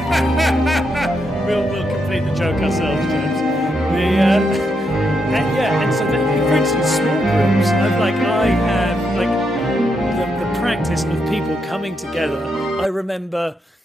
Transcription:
0.06 cello section D#2, double bass section D#2, french horn section G3 C4, viola section C4 D#4, violin section G4 C5 G5, flute section A#5
0.26 flute section G#5
0.45 french horn section G3 C4, viola section C4 D#4, violin section G4 C5 D#5, flute section G5
0.66 flute section A#5
0.77 flute section G#5
0.85 double bass section F1, cello section F2, french horn section G#3 C4, viola section C4 D4, violin section G#4 C5 D5, flute section G5
1.06 flute section F5
1.26 double bass section G1, timpani G2, cello section G2, french horn section G3 B3, viola section B3 D4, violin section G4 B4 D5, flute section D#5
1.36 timpani G2
1.43 timpani G2
1.51 timpani G2
1.58 timpani G2
1.67 timpani G2, french horn section G3, viola section B3 D4, violin section D5, flute section D5
1.75 timpani G2
1.83 timpani G2
1.88 timpani G2, violin section C5
1.98 timpani G2
2.07 timpani G2, violin section B4
2.14 timpani G2
2.23 timpani G2
2.30 timpani G2, violin section D5
2.38 timpani G2, violin section C5
2.50 double bass section C2, bassoon D#3, cello section G3, clarinet C4, french horn section C4 D#4, viola section C4, violin section G4 D#5, oboe C5, flute section G5
2.71 cello section F3, violin section C5
2.90 cello section D#3, bassoon D#3, clarinet C4, oboe C5, violin section D#5, flute section G5
3.01 cello section F3
3.10 cello section D#3, violin section G5
3.29 bassoon D#3, cello section G3, clarinet C4, oboe C5, violin section D#5, flute section G5
3.49 cello section D3, violin section C5
3.69 double bass section D#2, cello section D#3, bassoon D#3, clarinet C4, french horn section G4, violin section G4 C5, oboe C5, flute section G5
3.89 cello section F3, violin section C5
4.08 bassoon D#3, cello section G3, clarinet C4, oboe C5, violin section D#5, flute section G5
4.29 violin section G5
4.40 cello section G#3
4.48 bassoon D#3, cello section G3, clarinet C4, oboe C5, violin section D#5, flute section G5
4.68 cello section G3, violin section C5
4.87 double bass section G#1, cello section D#3, bassoon D#3, clarinet C4, french horn section C4 G#4, viola section C4, violin section G#4, oboe C5, flute section G#5
5.07 cello section D3, violin section C5
5.26 cello section C3, bassoon D#3, clarinet C4, oboe C5, violin section D#5, flute section G#5
5.38 cello section D3
5.47 cello section C3, violin section G#5
5.65 bassoon D#3, cello section D#3, clarinet C4, oboe C5, violin section D#5, flute section G#5
5.86 cello section C3, violin section C5
6.05 double bass section C2, cello section C3, bassoon D#3, clarinet C4, violin section G#4 C5, oboe C5, flute section G#5
6.26 cello section D3, violin section C5
6.44 bassoon D#3, cello section D#3, clarinet C4, oboe C5, violin section D#5, flute section G#5
6.65 violin section G#5
6.75 cello section F3
6.82 bassoon D#3, cello section D#3, clarinet C4, oboe C5, violin section D#5, flute section G#5
7.02 cello section D#3, violin section C5, flute section G5
7.21 double bass section G#1, bassoon F3, cello section G#3, french horn section C4 F4, viola section C4, clarinet F4, violin section F4, oboe C5, flute section F5
7.42 cello section G3, violin section G#4
7.61 cello section F3, bassoon F3, clarinet F4, oboe C5, violin section C5, flute section F5
7.72 cello section G3
7.82 cello section F3, violin section F5
7.99 bassoon F3, cello section G#3, clarinet F4, oboe C5, violin section C5, flute section F5
8.20 cello section C4, violin section G#4
8.38 double bass section A#1, bassoon F3, cello section A#3, french horn section D4, viola section D4, clarinet F4, violin section F4 A#4, oboe D5, flute section F5
8.59 cello section G#3, violin section A#4
8.78 cello section G3, violin section D5
8.89 cello section G#3
8.99 cello section G3, violin section F5
9.17 bassoon F3, cello section A#3, clarinet F4, oboe D5, violin section D5, flute section F5
9.37 cello section D4, violin section A#4
9.57 double bass section C2, bassoon D#3, cello section C4, viola section C4, clarinet C4, violin section D#4 G4, french horn section D#4 G4, oboe C5, flute section G5
9.77 cello section A#3, violin section G4
9.96 double bass section G#1, bassoon F3, cello section G#3, clarinet C4, french horn section F4 G#4, violin section F4 G#4, oboe C5, flute section G#5
10.17 cello section F3, violin section G#4
10.36 double bass section A#1, bassoon F3, cello section G3, french horn section D4, clarinet D4, viola section D4, violin section F4, oboe A#4, flute section G#5
10.58 violin section G#4
10.70 cello section F3
10.77 double bass section D#2, bassoon D#3, timpani D#3, cello section F3, viola section A#3, violin section D#4 G4, french horn section D#4 G4, clarinet D#4, oboe A#4, flute section G5
10.99 violin section G4
11.19 bassoon D#3, cello section D#3, clarinet D#4, violin section A#4, oboe A#4, flute section G5
11.41 violin section D#5
11.61 violin section A#4
11.82 violin section G4
12.03 double bass section D#2, cello section G3, bassoon G3, french horn section A#3 G4, viola section A#3 D#4, clarinet D#4, violin section G4 A#4 G5, oboe A#4, flute section D#6
12.14 cello section D#3, violin section D#5
12.43 cello section A#3, viola section A#3 D#4, violin section G4 A#4 A#5
12.54 cello section C4, violin section C6

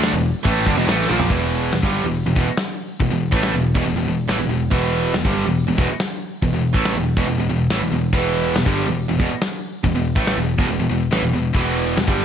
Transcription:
Already playing: picked electric bass D2, distorted electric guitar D3 A3 D4
0.03 snare, open hi-hat
0.13 picked electric bass E1, distorted electric guitar E2 B2
0.45 picked electric bass A1, distorted electric guitar A2 E3 A3, kick, open hi-hat
0.67 picked electric bass G1, distorted electric guitar G2 D3, kick
0.76 picked electric bass E1, distorted electric guitar E2 B2
0.87 picked electric bass A1, distorted electric guitar A2 E3 A3, snare, open hi-hat
1.08 picked electric bass A#1, distorted electric guitar A#2 F3 A#3, snare
1.20 floor tom
1.29 picked electric bass E1, distorted electric guitar E2 B2 E3, kick, open hi-hat
1.72 picked electric bass E1, distorted electric guitar E2 B2, snare, open hi-hat
1.82 picked electric bass G1, distorted electric guitar G2 D3 G3, kick
2.04 picked electric bass E1, distorted electric guitar E2 B2
2.15 open hi-hat
2.26 picked electric bass E1, distorted electric guitar E2 B2
2.36 picked electric bass E1, distorted electric guitar E2 B2, kick
2.57 snare, open hi-hat
3.00 picked electric bass E1, distorted electric guitar E2 B2, kick, open hi-hat
3.11 picked electric bass E1, distorted electric guitar E2 B2
3.32 picked electric bass A1, distorted electric guitar A2 E3 A3, kick
3.43 snare, open hi-hat
3.54 picked electric bass E1, distorted electric guitar E2 B2
3.75 picked electric bass E1, distorted electric guitar E2 B2, kick
3.86 picked electric bass E1, distorted electric guitar E2 B2, open hi-hat
3.96 picked electric bass E1, distorted electric guitar E2 B2
4.07 picked electric bass E1, distorted electric guitar E2 B2
4.28 picked electric bass A1, distorted electric guitar A2 E3, snare, open hi-hat
4.39 picked electric bass E1, distorted electric guitar E2 B2
4.49 picked electric bass E1, distorted electric guitar E2 B2
4.71 picked electric bass E1, distorted electric guitar E2 B2 E3, kick, open hi-hat
5.14 picked electric bass E1, distorted electric guitar E2 B2, snare, open hi-hat
5.25 picked electric bass G1, distorted electric guitar G2 D3 G3, kick
5.47 picked electric bass E1, distorted electric guitar E2 B2
5.57 open hi-hat
5.68 picked electric bass E1, distorted electric guitar E2 B2
5.78 picked electric bass E1, distorted electric guitar E2 B2, kick
5.99 snare, open hi-hat
6.42 picked electric bass E1, distorted electric guitar E2 B2, kick, open hi-hat
6.52 picked electric bass E1, distorted electric guitar E2 B2
6.74 picked electric bass A1, distorted electric guitar A2 E3 A3, kick
6.85 snare, open hi-hat
6.95 picked electric bass E1, distorted electric guitar E2 B2
7.17 picked electric bass E1, distorted electric guitar E2 B2, kick
7.28 picked electric bass E1, distorted electric guitar E2 B2, open hi-hat
7.38 picked electric bass E1, distorted electric guitar E2 B2
7.49 picked electric bass E1, distorted electric guitar E2 B2
7.70 picked electric bass A1, distorted electric guitar A2 E3, snare, open hi-hat
7.81 picked electric bass E1, distorted electric guitar E2 B2
7.91 picked electric bass E1, distorted electric guitar E2 B2
8.13 picked electric bass E1, distorted electric guitar E2 B2 E3, kick, open hi-hat
8.55 picked electric bass E1, distorted electric guitar E2 B2, snare, open hi-hat
8.65 picked electric bass G1, distorted electric guitar G2 D3 G3, kick
8.88 picked electric bass E1, distorted electric guitar E2 B2
8.99 open hi-hat
9.09 picked electric bass E1, distorted electric guitar E2 B2
9.20 picked electric bass E1, distorted electric guitar E2 B2, kick
9.41 snare, open hi-hat
9.84 picked electric bass E1, distorted electric guitar E2 B2, kick, open hi-hat
9.95 picked electric bass E1, distorted electric guitar E2 B2
10.16 picked electric bass A1, distorted electric guitar A2 E3 A3, kick
10.27 snare, open hi-hat
10.37 picked electric bass E1, distorted electric guitar E2 B2
10.58 picked electric bass E1, distorted electric guitar E2 B2, kick
10.69 picked electric bass E1, distorted electric guitar E2 B2, open hi-hat
10.79 picked electric bass E1, distorted electric guitar E2 B2
10.89 picked electric bass E1, distorted electric guitar E2 B2
11.11 picked electric bass A1, distorted electric guitar A2 E3, snare, open hi-hat
11.21 picked electric bass E1, distorted electric guitar E2 B2
11.33 picked electric bass E1, distorted electric guitar E2 B2
11.53 picked electric bass E1, distorted electric guitar E2 B2 E3, kick, open hi-hat
11.97 picked electric bass E1, distorted electric guitar E2 B2, snare, open hi-hat
12.07 picked electric bass G1, distorted electric guitar G2 D3 G3, kick

